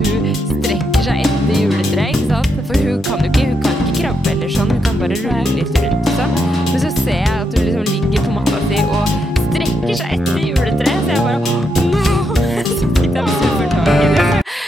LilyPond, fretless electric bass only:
\new Staff \with { instrumentName = "Fretless electric bass" } { \clef bass \time 4/4 \key f \dorian \tempo 4 = 100 g,,16 g,16 r16 d,8 r8 c,8. g,4 d,16 g,,16~ | g,,16 r16 g,8 r16 g,,16 d,8. bes,,8 f,,8 r16 g,,8 | f,,16 f,16 r16 c,8 r8 bes,,8. f,4 c,16 f,,16~ | f,,16 r16 f,8 r16 f,,16 c,8. aes,,8 aes,,8 r16 bes,,8 |
bes,,16 bes,16 r16 f,8 r8 d,8. bes,4 f,16 bes,,16~ | bes,,16 r16 bes,8 r16 bes,,16 f,8. d,8 aes,,16 g,,16 aes,,16 bes,,16 c,16 | }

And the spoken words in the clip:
hun strekker seg etter juletreet. ikke sant? For hun kan jo ikke, hun kan ikke krabbe eller sånn, hun kan bare rulle Nei. litt rundt og sånn. Men så ser jeg at hun liksom ligger på matta si og strekker seg etter juletreet, så jeg bare No! Tenkte jeg, Hvis hun får tak i det, så